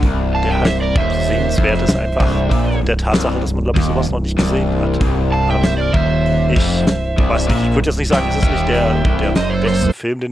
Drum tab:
HH |o---o---o---o---|o---o---o---o---|o---o---o---o---|o---o---o---o---|
SD |----o------oo---|----o-------o---|----o------oo--o|----o------oo-o-|
FT |----------------|----------------|----------------|---------------o|
BD |o-----o---o---o-|o-------o-------|o-----o---o---o-|o-----o---o-----|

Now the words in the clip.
der halt sehenswert ist, einfach ob der Tatsache, dass man, glaube ich, sowas noch nicht gesehen hat. Ähm, ich weiß nicht, ich würde jetzt nicht sagen, es ist nicht der, der beste Film, den